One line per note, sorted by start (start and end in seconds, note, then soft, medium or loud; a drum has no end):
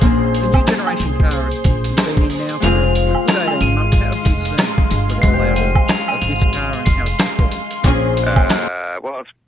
0.00 0.51 A#1 loud
0.00 2.68 A#2 medium
0.00 3.24 A#3 medium
0.00 2.62 C4 medium
0.00 2.59 G#4 medium
0.00 2.59 C5 medium
0.00 2.59 C6 medium
0.00 kick loud
0.00 closed hi-hat medium
0.00 maracas medium
0.04 2.69 C#4 medium
0.04 2.60 G#4 loud
0.34 closed hi-hat medium
0.34 maracas medium
0.54 kick loud
0.54 high woodblock medium
0.67 cross-stick loud
0.67 snare loud
0.67 closed hi-hat medium
0.67 maracas medium
0.87 high woodblock medium
1.00 1.49 C2 medium
1.00 closed hi-hat medium
1.00 maracas medium
1.20 kick medium
1.31 closed hi-hat medium
1.31 maracas medium
1.51 closed hi-hat soft
1.64 1.90 A#1 medium
1.64 kick medium
1.64 closed hi-hat medium
1.64 maracas medium
1.84 closed hi-hat medium
1.97 cross-stick medium
1.97 snare loud
1.97 closed hi-hat medium
1.97 maracas medium
2.17 kick loud
2.30 open hi-hat medium
2.30 maracas medium
2.49 closed hi-hat medium
2.60 3.12 F1 loud
2.60 2.90 F3 loud
2.60 5.21 G#3 medium
2.60 7.80 G#3 medium
2.60 2.90 C4 loud
2.60 5.24 C4 medium
2.60 2.90 G#4 loud
2.60 7.80 F5 medium
2.60 8.68 C6 medium
2.60 3.24 F7 loud
2.60 closed hi-hat medium
2.60 maracas medium
2.65 5.21 F4 medium
2.95 closed hi-hat medium
2.95 maracas medium
3.15 high woodblock medium
3.28 3.57 F7 medium
3.28 cross-stick loud
3.28 snare loud
3.28 closed hi-hat medium
3.28 maracas medium
3.48 high woodblock medium
3.61 4.10 G#1 loud
3.61 4.10 D#7 medium
3.61 closed hi-hat medium
3.61 maracas medium
3.92 kick loud
3.92 closed hi-hat medium
3.92 maracas medium
4.12 closed hi-hat soft
4.25 4.51 F1 medium
4.25 kick medium
4.25 closed hi-hat medium
4.25 maracas medium
4.45 closed hi-hat medium
4.58 cross-stick medium
4.58 snare loud
4.58 closed hi-hat medium
4.58 maracas medium
4.78 kick loud
4.91 5.16 G1 loud
4.91 closed hi-hat medium
4.91 maracas medium
5.10 closed hi-hat medium
5.22 5.73 F1 loud
5.22 7.89 G#3 medium
5.22 7.85 C4 medium
5.22 5.52 C7 loud
5.22 kick loud
5.22 closed hi-hat medium
5.22 maracas medium
5.27 5.33 F#4 medium
5.33 7.85 G4 medium
5.56 5.86 D#7 medium
5.56 closed hi-hat medium
5.56 maracas medium
5.75 kick loud
5.75 high woodblock medium
5.88 6.06 F7 medium
5.88 cross-stick loud
5.88 snare loud
5.88 closed hi-hat medium
5.88 maracas medium
6.08 6.21 D#7 medium
6.08 high woodblock medium
6.21 6.71 G#1 medium
6.21 6.83 F7 medium
6.21 closed hi-hat medium
6.21 maracas medium
6.42 kick medium
6.53 closed hi-hat medium
6.53 maracas medium
6.73 closed hi-hat soft
6.85 7.11 F1 medium
6.85 7.80 C7 medium
6.85 kick medium
6.85 closed hi-hat medium
6.85 maracas medium
7.06 closed hi-hat medium
7.19 cross-stick medium
7.19 snare loud
7.19 closed hi-hat medium
7.19 maracas medium
7.39 kick medium
7.52 closed hi-hat medium
7.52 maracas medium
7.71 closed hi-hat medium
7.83 8.34 A#1 loud
7.83 8.68 A#2 medium
7.83 8.12 F3 loud
7.83 8.68 A#3 medium
7.83 8.68 C4 medium
7.83 8.12 C#4 loud
7.83 8.68 C#4 medium
7.83 8.68 G#4 medium
7.83 8.12 G#4 loud
7.83 8.68 C5 medium
7.83 kick loud
7.83 closed hi-hat medium
7.83 maracas medium
7.88 8.68 G#4 medium
8.17 closed hi-hat medium
8.17 maracas medium
8.36 kick loud
8.36 high woodblock medium
8.49 cross-stick loud
8.49 snare loud
8.49 closed hi-hat medium
8.49 maracas medium